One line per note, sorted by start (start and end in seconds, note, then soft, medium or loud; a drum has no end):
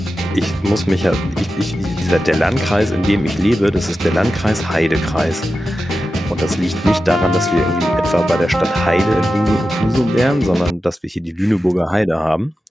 0.00 0.15 F2 medium
0.06 0.27 F3 medium
0.06 muted clean electric guitar stroke soft
0.06 closed hi-hat soft
0.06 shekere medium
0.17 0.71 F2 medium
0.17 0.32 D#3 medium
0.17 0.32 G#3 medium
0.17 0.33 C4 medium
0.17 0.33 G4 medium
0.17 closed hi-hat medium
0.17 claves medium
0.17 shekere medium
0.30 0.40 D#3 medium
0.30 0.50 G#3 medium
0.30 0.50 D#4 medium
0.30 0.50 G4 medium
0.41 0.56 D#3 medium
0.41 0.62 D#3 medium
0.41 0.56 G#3 medium
0.41 0.57 C4 medium
0.41 0.57 G4 medium
0.41 snare medium
0.41 closed hi-hat soft
0.41 shekere medium
0.53 kick medium
0.53 closed hi-hat soft
0.53 shekere soft
0.65 0.78 D#3 medium
0.65 0.79 G#3 medium
0.65 0.77 G#3 medium
0.65 0.76 C4 medium
0.65 0.79 D#4 medium
0.65 0.79 G4 medium
0.65 0.76 G4 medium
0.65 closed hi-hat medium
0.65 high conga medium
0.65 claves medium
0.65 shekere medium
0.77 0.99 F2 medium
0.77 0.98 C3 medium
0.77 muted clean electric guitar stroke soft
0.77 shekere medium
0.88 1.23 G#3 medium
0.88 1.23 D#4 medium
0.88 1.23 G4 medium
0.88 muted clean electric guitar stroke soft
0.88 closed hi-hat medium
0.88 high conga medium
0.88 claves medium
0.88 shekere soft
1.01 1.12 G#3 soft
1.01 1.12 C4 soft
1.01 1.12 G4 medium
1.01 snare soft
1.01 high conga medium
1.13 1.34 D#2 medium
1.13 1.25 D#3 medium
1.13 1.23 F3 medium
1.13 1.24 G#3 medium
1.13 1.24 C4 medium
1.13 1.24 G4 loud
1.13 kick medium
1.13 closed hi-hat medium
1.13 high conga soft
1.13 shekere medium
1.25 1.35 C#3 medium
1.25 muted clean electric guitar stroke soft
1.25 kick medium
1.36 1.49 F2 medium
1.36 1.57 C3 medium
1.36 muted clean electric guitar stroke soft
1.36 snare medium
1.36 closed hi-hat medium
1.36 high conga medium
1.36 claves medium
1.36 shekere medium
1.49 1.82 G#3 medium
1.49 1.60 G#3 soft
1.49 1.60 C4 soft
1.49 1.82 D#4 medium
1.49 1.61 G4 medium
1.49 1.83 G4 medium
1.49 closed hi-hat soft
1.49 shekere soft
1.61 1.94 A#1 medium
1.61 1.81 D#3 medium
1.61 muted clean electric guitar stroke soft
1.61 closed hi-hat medium
1.61 high conga soft
1.61 shekere medium
1.73 muted clean electric guitar stroke soft
1.73 high conga medium
1.73 claves medium
1.84 1.95 F3 medium
1.84 2.07 G#5 medium
1.84 muted clean electric guitar stroke soft
1.84 kick medium
1.84 open hi-hat medium
1.84 shekere soft
1.97 2.19 F1 medium
1.97 2.17 F3 medium
1.97 muted clean electric guitar stroke soft
1.97 shekere medium
2.08 2.23 D#3 medium
2.08 2.35 G#3 medium
2.08 2.24 G#3 medium
2.08 2.24 C4 medium
2.08 2.36 D#4 medium
2.08 2.36 G4 loud
2.08 2.24 G4 medium
2.08 2.31 G5 medium
2.08 snare soft
2.08 closed hi-hat medium
2.08 claves medium
2.08 shekere medium
2.21 muted clean electric guitar stroke medium
2.32 2.96 F2 medium
2.32 2.47 D#3 medium
2.32 2.53 D#3 medium
2.32 2.47 G#3 medium
2.32 2.48 G4 medium
2.32 2.54 F5 medium
2.32 snare medium
2.32 closed hi-hat soft
2.32 shekere medium
2.44 kick medium
2.44 closed hi-hat soft
2.44 shekere soft
2.55 2.69 D#3 medium
2.55 2.69 G#3 medium
2.55 2.68 C4 medium
2.55 2.70 D#4 medium
2.55 2.70 G4 loud
2.55 2.68 G4 medium
2.55 2.78 D#5 medium
2.55 closed hi-hat medium
2.55 high conga medium
2.55 claves medium
2.55 shekere medium
2.68 2.89 C3 medium
2.68 muted clean electric guitar stroke soft
2.68 high conga medium
2.68 shekere medium
2.79 2.94 G#3 medium
2.79 2.94 D#4 medium
2.79 2.94 G4 medium
2.79 3.02 D#5 medium
2.79 muted clean electric guitar stroke soft
2.79 snare soft
2.79 closed hi-hat soft
2.79 high conga medium
2.79 claves medium
2.79 shekere soft
2.92 3.02 G#3 soft
2.92 3.03 C4 medium
2.92 3.03 G4 medium
2.92 high conga medium
3.03 3.15 F1 medium
3.03 3.16 D#3 medium
3.03 3.15 F3 medium
3.03 3.57 G#3 medium
3.03 3.16 G#3 medium
3.03 3.16 C4 loud
3.03 3.57 D#4 medium
3.03 3.58 G4 medium
3.03 3.15 G4 loud
3.03 kick medium
3.03 closed hi-hat medium
3.03 high conga soft
3.03 shekere medium
3.16 3.26 C#3 medium
3.16 muted clean electric guitar stroke soft
3.16 kick medium
3.26 3.49 D#2 medium
3.26 3.48 C3 medium
3.26 muted clean electric guitar stroke soft
3.26 snare medium
3.26 closed hi-hat soft
3.26 high conga medium
3.26 claves medium
3.26 shekere medium
3.39 3.51 G#3 soft
3.39 3.51 C4 medium
3.39 3.51 G4 medium
3.39 closed hi-hat soft
3.39 shekere soft
3.52 3.72 D#3 medium
3.52 muted clean electric guitar stroke soft
3.52 closed hi-hat medium
3.52 shekere medium
3.63 3.75 F1 medium
3.63 muted clean electric guitar stroke soft
3.63 high conga medium
3.63 claves medium
3.76 3.97 F2 medium
3.76 3.86 G#3 medium
3.76 muted clean electric guitar stroke soft
3.76 kick medium
3.76 open hi-hat medium
3.76 shekere soft
3.89 muted clean electric guitar stroke soft
3.89 closed hi-hat soft
3.89 shekere medium
3.99 4.53 F2 medium
3.99 4.14 D#3 medium
3.99 4.15 G#3 medium
3.99 4.15 C4 medium
3.99 4.15 G4 medium
3.99 snare soft
3.99 closed hi-hat medium
3.99 high conga soft
3.99 claves medium
3.99 shekere medium
4.11 4.21 D#3 medium
4.11 4.31 G#3 medium
4.11 4.31 D#4 medium
4.11 4.32 G4 medium
4.11 snare soft
4.23 4.38 D#3 medium
4.23 4.43 D#3 medium
4.23 4.38 G#3 medium
4.23 4.38 C4 medium
4.23 4.39 G4 medium
4.23 snare medium
4.23 closed hi-hat soft
4.23 shekere medium
4.36 kick medium
4.36 snare soft
4.36 closed hi-hat soft
4.36 shekere soft
4.46 4.59 D#3 medium
4.46 4.61 G#3 medium
4.46 4.59 G#3 medium
4.46 4.58 C4 medium
4.46 4.61 D#4 medium
4.46 4.61 G4 medium
4.46 4.58 G4 medium
4.46 closed hi-hat medium
4.46 high conga medium
4.46 claves medium
4.46 shekere medium
4.58 4.81 F2 medium
4.58 4.80 C3 medium
4.58 muted clean electric guitar stroke soft
4.58 high conga medium
4.58 shekere medium
4.69 5.04 G#3 medium
4.69 5.04 D#4 medium
4.69 5.05 G4 medium
4.69 muted clean electric guitar stroke soft
4.69 closed hi-hat medium
4.69 high conga medium
4.69 claves medium
4.69 shekere soft
4.83 4.94 C4 soft
4.83 4.94 G4 medium
4.94 5.16 D#2 medium
4.94 5.07 D#3 medium
4.94 5.05 F3 medium
4.94 5.06 G#3 medium
4.94 5.06 C4 medium
4.94 5.06 G4 medium
4.94 kick medium
4.94 closed hi-hat medium
4.94 high conga soft
4.94 shekere medium
5.07 5.17 C#3 medium
5.07 muted clean electric guitar stroke soft
5.07 kick medium
5.17 5.30 F2 medium
5.17 5.39 C3 medium
5.17 muted clean electric guitar stroke soft
5.17 snare medium
5.17 closed hi-hat medium
5.17 high conga medium
5.17 claves medium
5.17 shekere medium
5.31 5.64 G#3 medium
5.31 5.42 G#3 soft
5.31 5.42 C4 medium
5.31 5.64 D#4 medium
5.31 5.42 G4 medium
5.31 5.64 G4 medium
5.31 closed hi-hat soft
5.31 shekere soft
5.42 5.75 A#1 medium
5.42 5.63 D#3 medium
5.42 muted clean electric guitar stroke soft
5.42 closed hi-hat medium
5.42 shekere medium
5.54 muted clean electric guitar stroke soft
5.54 high conga medium
5.54 claves medium
5.65 5.77 G3 medium
5.65 muted clean electric guitar stroke soft
5.65 kick medium
5.65 closed hi-hat medium
5.65 shekere soft
5.78 6.00 F1 loud
5.78 5.99 F3 medium
5.78 muted clean electric guitar stroke soft
5.78 shekere medium
5.89 6.05 D#3 medium
5.89 6.05 G#3 medium
5.89 6.17 G#3 medium
5.89 6.05 C4 medium
5.89 6.17 D#4 medium
5.89 6.05 G4 medium
5.89 6.17 G4 loud
5.89 snare soft
5.89 closed hi-hat medium
5.89 high conga medium
5.89 claves medium
5.89 shekere medium
6.01 6.12 D#3 medium
6.01 high conga medium
6.13 6.78 F2 medium
6.13 6.28 D#3 medium
6.13 6.34 D#3 medium
6.13 6.28 G#3 medium
6.13 6.29 C4 medium
6.13 6.29 G4 medium
6.13 snare medium
6.13 closed hi-hat soft
6.13 shekere medium
6.25 kick medium
6.25 closed hi-hat soft
6.25 high conga loud
6.25 shekere soft
6.37 6.50 D#3 medium
6.37 6.52 G#3 medium
6.37 6.49 G#3 medium
6.37 6.49 C4 medium
6.37 6.52 D#4 medium
6.37 6.52 G4 loud
6.37 6.49 G4 medium
6.37 closed hi-hat medium
6.37 low conga medium
6.37 claves medium
6.37 shekere medium
6.48 6.70 C3 medium
6.48 muted clean electric guitar stroke soft
6.48 snare medium
6.48 low conga medium
6.48 shekere medium
6.61 6.75 G#3 medium
6.61 6.76 D#4 medium
6.61 6.76 G4 medium
6.61 muted clean electric guitar stroke soft
6.61 snare soft
6.61 open hi-hat medium
6.61 low conga medium
6.61 claves medium
6.61 shekere soft
6.73 6.84 G#3 soft
6.73 6.84 C4 medium
6.73 6.85 G4 medium
6.73 snare soft
6.73 low conga medium
6.85 7.07 F2 loud
6.85 6.96 F3 medium
6.85 6.97 G#3 medium
6.85 6.96 C4 medium
6.85 6.97 D#4 medium
6.85 6.97 D#4 loud
6.85 6.96 G4 medium
6.85 muted clean electric guitar stroke medium
6.85 kick medium
6.85 closed hi-hat medium
6.85 shekere medium
6.97 7.07 D#3 medium
6.97 muted clean electric guitar stroke soft
7.09 7.29 C3 medium
7.09 7.77 F4 medium
7.09 7.77 F4 loud
7.09 muted clean electric guitar stroke soft
7.09 snare medium
7.09 closed hi-hat soft
7.09 high conga loud
7.09 low conga medium
7.09 claves medium
7.09 shekere medium
7.20 7.43 G#2 medium
7.20 7.54 G#3 medium
7.20 7.32 G#3 soft
7.20 7.32 C4 medium
7.20 7.54 D#4 medium
7.20 7.55 G4 medium
7.20 7.32 G4 medium
7.20 kick medium
7.20 shekere soft
7.33 7.53 D#3 medium
7.33 muted clean electric guitar stroke soft
7.33 closed hi-hat medium
7.33 shekere medium
7.46 snare soft
7.46 closed hi-hat soft
7.46 claves medium
7.56 7.68 F2 medium
7.56 7.69 D#3 medium
7.56 7.67 G3 medium
7.56 7.69 G#3 medium
7.56 7.68 C4 medium
7.56 7.68 G4 medium
7.56 kick medium
7.56 open hi-hat medium
7.56 low conga medium
7.56 shekere soft
7.69 7.89 F3 medium
7.69 muted clean electric guitar stroke soft
7.69 muted fingered electric bass stroke soft
7.69 closed hi-hat soft
7.69 high conga medium
7.80 8.02 F3 medium
7.80 7.94 G#3 medium
7.80 7.92 G#3 medium
7.80 7.91 C4 medium
7.80 7.94 D#4 medium
7.80 8.25 D#4 medium
7.80 8.26 D#4 loud
7.80 7.95 G4 medium
7.80 7.91 G4 medium
7.80 muted clean electric guitar stroke medium
7.80 closed hi-hat medium
7.80 claves medium
7.80 shekere medium
7.93 kick medium
8.03 8.25 D#3 medium
8.03 8.51 G#3 medium
8.03 8.52 D#4 medium
8.03 8.52 G4 medium
8.03 muted clean electric guitar stroke soft
8.03 kick medium
8.03 snare soft
8.03 closed hi-hat soft
8.03 high conga medium
8.03 shekere medium
8.17 8.27 F3 medium
8.17 8.29 G#3 soft
8.17 8.28 C4 soft
8.17 8.29 G4 medium
8.17 closed hi-hat soft
8.17 shekere soft
8.28 8.41 D#3 medium
8.28 8.40 C4 medium
8.28 8.41 C4 medium
8.28 8.40 C4 medium
8.28 8.41 G4 medium
8.28 closed hi-hat medium
8.28 high conga medium
8.28 claves medium
8.28 shekere medium
8.41 8.61 C3 medium
8.41 muted fingered electric bass stroke soft
8.41 muted clean electric guitar stroke soft
8.41 closed hi-hat soft
8.51 8.63 F3 medium
8.51 10.39 C4 medium
8.51 10.39 C4 loud
8.51 muted clean electric guitar stroke soft
8.51 kick medium
8.51 closed hi-hat medium
8.51 low conga medium
8.51 claves medium
8.51 shekere soft
8.64 snare medium
8.64 closed hi-hat soft
8.64 shekere medium
8.75 8.97 F2 medium
8.75 8.87 F3 medium
8.75 8.87 G#3 medium
8.75 8.87 C4 medium
8.75 8.87 G4 loud
8.75 muted clean electric guitar stroke medium
8.75 kick medium
8.75 closed hi-hat medium
8.75 shekere medium
8.87 8.98 D#3 medium
8.87 8.94 G#3 medium
8.87 8.95 D#4 medium
8.87 8.95 G4 medium
8.87 muted clean electric guitar stroke soft
8.99 9.20 C3 medium
8.99 9.46 G#3 medium
8.99 9.46 D#4 medium
8.99 9.47 G4 medium
8.99 snare medium
8.99 closed hi-hat medium
8.99 high conga loud
8.99 low conga medium
8.99 claves medium
8.99 shekere medium
9.11 9.34 G#2 medium
9.11 9.23 C4 medium
9.11 9.23 G4 medium
9.11 kick medium
9.11 closed hi-hat soft
9.11 shekere soft
9.23 9.44 D#3 medium
9.23 muted clean electric guitar stroke soft
9.23 snare soft
9.23 closed hi-hat medium
9.23 shekere medium
9.35 closed hi-hat soft
9.35 claves medium
9.46 9.58 F2 medium
9.46 9.60 D#3 medium
9.46 9.58 G3 medium
9.46 9.59 G#3 medium
9.46 9.59 C4 medium
9.46 9.58 G4 medium
9.46 kick medium
9.46 open hi-hat medium
9.46 low conga medium
9.46 shekere soft
9.59 9.80 F3 medium
9.59 muted clean electric guitar stroke medium
9.59 closed hi-hat soft
9.59 high conga medium
9.70 9.84 D#3 medium
9.70 9.93 F3 loud
9.70 9.83 G#3 medium
9.70 9.83 C4 medium
9.70 9.82 G4 loud
9.70 closed hi-hat medium
9.70 claves medium
9.70 shekere medium
9.82 9.93 D#3 medium
9.82 9.96 G#3 medium
9.82 9.96 D#4 medium
9.82 9.96 G4 loud
9.82 muted clean electric guitar stroke soft
9.82 kick medium
9.94 10.15 D#3 medium
9.94 muted clean electric guitar stroke soft
9.94 kick medium
9.94 snare soft
9.94 closed hi-hat medium
9.94 high conga medium
9.94 shekere medium
10.07 10.18 F3 medium
10.07 10.20 G#3 medium
10.07 10.18 G#3 soft
10.07 10.18 C4 medium
10.07 10.20 D#4 medium
10.07 10.18 G4 medium
10.07 10.21 G4 medium
10.07 shekere soft
10.17 10.31 D#3 medium
10.17 10.31 G#3 medium
10.17 10.31 C4 medium
10.17 10.30 G4 medium
10.17 closed hi-hat medium
10.17 high conga medium
10.17 low conga medium
10.17 claves medium
10.17 shekere medium
10.30 10.70 G#3 medium
10.30 10.70 D#4 medium
10.30 10.70 G4 loud
10.30 muted clean electric guitar stroke soft
10.30 muted fingered electric bass stroke soft
10.30 closed hi-hat soft
10.41 10.53 F3 medium
10.41 muted clean electric guitar stroke soft
10.41 kick medium
10.41 closed hi-hat soft
10.41 high conga medium
10.41 low conga medium
10.41 claves medium
10.41 shekere soft
10.54 snare medium
10.54 shekere medium
10.65 10.70 F2 medium
10.65 10.70 F3 loud
10.65 10.70 G#3 medium
10.65 kick medium
10.65 closed hi-hat medium